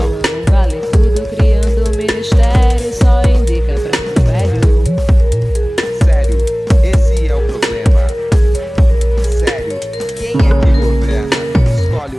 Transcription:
Already playing: 808-style bass A#1
0.01 vibraphone G#4
0.24 vibraphone A#4, snare, closed hi-hat
0.47 808-style bass A#1, vibraphone C#5, kick, closed hi-hat
0.70 vibraphone A#4, closed hi-hat
0.93 808-style bass A#1, vibraphone G#4, kick, closed hi-hat
1.16 vibraphone C#5, closed hi-hat
1.39 808-style bass A#1, kick
1.51 vibraphone A#4
1.63 closed hi-hat
1.86 vibraphone G#4, closed hi-hat
1.93 closed hi-hat
2.01 closed hi-hat
2.08 vibraphone A#4, snare, closed hi-hat
2.32 808-style bass A#1, vibraphone C#5, kick, closed hi-hat
2.43 closed hi-hat
2.55 808-style bass A#1, vibraphone A#4, kick, closed hi-hat
2.63 closed hi-hat
2.70 closed hi-hat
2.78 open hi-hat
3.01 808-style bass A#1, vibraphone C#5, kick, closed hi-hat
3.24 808-style bass A#1, kick, closed hi-hat
3.36 vibraphone A#4
3.47 closed hi-hat
3.70 vibraphone G#4
3.93 vibraphone A#4, snare, closed hi-hat
4.16 808-style bass A#2, vibraphone C#5, kick, closed hi-hat
4.39 808-style bass F2, vibraphone A#4, closed hi-hat
4.51 808-style bass A#2
4.63 808-style bass A#1, vibraphone G#4, kick, closed hi-hat
4.86 808-style bass F3, vibraphone C#5, closed hi-hat
4.97 808-style bass A#1
5.09 808-style bass A#1, kick
5.20 vibraphone A#4
5.32 808-style bass A#2, closed hi-hat
5.49 808-style bass A#1
5.55 vibraphone G#4, closed hi-hat
5.78 vibraphone A#4, snare, closed hi-hat
6.01 808-style bass A#1, vibraphone C#5, kick, closed hi-hat
6.13 closed hi-hat
6.24 vibraphone A#4, closed hi-hat
6.32 closed hi-hat
6.40 closed hi-hat
6.47 closed hi-hat
6.70 808-style bass A#1, vibraphone C#5, kick, closed hi-hat
6.93 808-style bass A#1, kick, closed hi-hat
7.05 vibraphone A#4
7.17 closed hi-hat
7.40 vibraphone G#4
7.62 vibraphone A#4, snare, closed hi-hat
7.86 808-style bass A#1, vibraphone C#5, kick, closed hi-hat
8.09 vibraphone A#4, closed hi-hat
8.32 808-style bass A#1, vibraphone G#4, kick, closed hi-hat
8.55 vibraphone C#5, closed hi-hat
8.78 808-style bass A#1, kick
8.90 vibraphone A#4
9.01 closed hi-hat
9.24 vibraphone G#4, closed hi-hat
9.32 closed hi-hat
9.40 closed hi-hat
9.47 vibraphone A#4, snare, closed hi-hat
9.70 vibraphone C#5, closed hi-hat
9.82 closed hi-hat
9.93 vibraphone A#4, closed hi-hat
10.01 closed hi-hat
10.09 closed hi-hat
10.17 open hi-hat
10.34 grand piano C#3
10.39 808-style bass A#1, grand piano A#3, vibraphone C#5, kick
10.45 grand piano G#4
10.51 cross-stick
10.63 808-style bass A#1, kick
10.74 vibraphone A#4
11.09 vibraphone G#4
11.32 vibraphone A#4, snare
11.55 808-style bass A#2, vibraphone C#5, kick
11.78 808-style bass F2, vibraphone A#4
11.90 808-style bass A#2

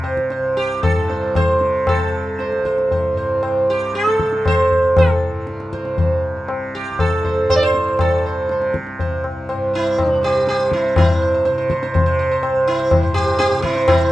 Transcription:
Already playing: tanpura C2 G2 C3
0.04 sitar C5, tabla na
0.17 tabla ke
0.30 sitar C5, tabla te
0.39 tanpura C2
0.57 sitar G4, tabla te
0.83 sitar A4, tabla na, tabla ge
0.95 tanpura G2
1.10 sitar C5, tabla te
1.35 sitar C5, tabla na, tabla ge
1.50 tanpura C3
1.61 tabla te
1.87 sitar A4, tabla na, tabla ge
2.04 tanpura C3
2.39 sitar C5, tabla te
2.52 tabla te
2.58 tanpura C2
2.65 sitar C5, tabla ke
2.78 tabla te
2.91 sitar C5, tabla tin, tabla ge
3.13 tanpura G2
3.17 sitar C5
3.43 sitar C5, tabla na
3.67 tanpura C3, sitar G4
3.94 sitar A4, tabla te
4.07 tabla te
4.19 tanpura C3, tabla ke
4.32 tabla te
4.46 sitar C5, tabla na, tabla ge
4.71 tanpura C2, tabla ge
4.97 sitar A4, tabla na, tabla ge
5.30 tanpura G2
5.47 tabla te
5.60 tabla te
5.73 sitar C5, tabla ke
5.82 tanpura C3, tabla te
5.98 sitar C5, tabla tin, tabla ge
6.37 tanpura C3
6.48 tabla na
6.75 sitar G4
6.89 tanpura C2
6.99 sitar A4, tabla na, tabla ge
7.24 sitar C5, tabla ge
7.43 tanpura G2
7.50 sitar C5, tabla na, tabla ge
7.56 sitar D5
7.63 sitar C5
7.74 tabla te
7.96 tanpura C3, tabla na, tabla ge
8.01 sitar A4
8.26 sitar C5
8.48 tanpura C3, sitar C5, tabla te
8.62 tabla te
8.74 tabla ke
8.87 tabla te
8.99 tanpura C2, sitar C5, tabla tin, tabla ge
9.24 tabla na
9.49 tanpura G2, sitar C5, tabla na
9.74 sitar E4 C5
9.98 sitar C5, tabla na, tabla ge
10.05 tanpura C3, sitar D4
10.23 sitar G4 C5, tabla te
10.47 sitar G4 C5, tabla te
10.56 tanpura C3, tabla te
10.72 sitar E4 C5, tabla ke
10.84 tabla te
10.96 tanpura G2, sitar E4, tabla na, tabla ge
11.10 sitar C5
11.22 sitar C5
11.34 sitar C5
11.45 tanpura C3, sitar C5, tabla te
11.58 sitar C5, tabla te
11.70 sitar C5, tabla ke
11.83 sitar C5, tabla te
11.94 sitar C5, tabla tin, tabla ge
11.99 tanpura C3
12.06 sitar C5
12.19 sitar C5
12.31 sitar C5
12.43 sitar C5, tabla na
12.51 tanpura C2
12.68 sitar E4, tabla na
12.79 sitar C5
12.91 sitar C5, tabla na, tabla ge
13.02 tanpura G2, sitar C5
13.14 sitar G4, tabla ge
13.26 sitar C5
13.39 sitar G4, tabla te
13.51 tanpura C3, sitar C5, tabla te
13.62 sitar E4, tabla ke
13.75 sitar C5, tabla te
13.88 sitar E4, tabla na, tabla ge
13.99 tanpura C3, sitar C5

